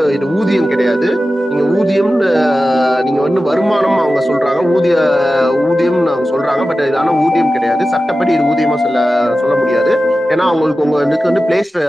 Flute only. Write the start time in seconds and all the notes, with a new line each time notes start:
0.04 B4
1.75 D5
2.35 G5
3.50 E5
4.64 C5
6.38 E5
6.94 G5
8.09 F5
9.26 C5
11.02 E5